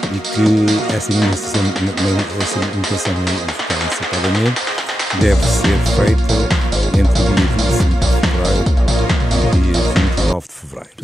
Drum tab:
CC |----------------|----------------|----------------|x---------------|
HH |xxoxxxoxxxoxxxox|xxoxxxoxxxoxxxox|xxoxxxoxxxoxxxox|xxoxxxoxxxoxxxox|
TB |xxxxxxxxxxxxxxxx|xxxxxxxxxxxxxxxx|xxxxxxxxxxxxxxxx|xxxxxxxxxxxxxxxx|
SD |o-----o-o--o--o-|o-o-o-o-o-o-o-o-|oooooooooooooooo|----o-------o---|
T2 |-------o-----o--|-------o--o-----|-------o-----o--|--o--o-o--------|
BD |o---o-o-o---o---|o---o-o-o---o---|o---o-o-o---o---|o---o---o---o---|

CC |----------------|----------------|
HH |xxoxxxoxxxoxxxox|xxoxxxoxxxoxxxox|
TB |xxxxxxxxxxxxxxxx|xxxxxxxxxxxxxxxx|
SD |----o---o---o---|----o-------o---|
T2 |--o--o-o--------|--o--o-o--------|
BD |o---o---o-o-o---|o---o---o---o---|